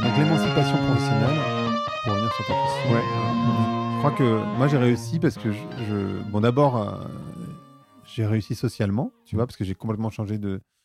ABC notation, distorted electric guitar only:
X:1
M:4/4
L:1/8
Q:1/4=73
K:Cm
V:1 name="Distorted electric guitar" clef=bass
[A,,A,] [_D,_D]2 [B,,B,] z2 [D,D] [B,,B,] | [B,,B,]2 [A,A] [B,,B,] B,, [A,,A,] [B,,B,] B,, | [A,,A,] [_D,_D]2 [A,,A,] [B,B]3 [A,A] |]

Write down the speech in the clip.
Donc, l'émancipation professionnelle, pour revenir sur ta question, Ouais. euh, Mhm. je crois que moi j'ai réussi parce que je, je- bon d'abord euh, j'ai réussi socialement, tu vois, parce que j'ai complètement changé de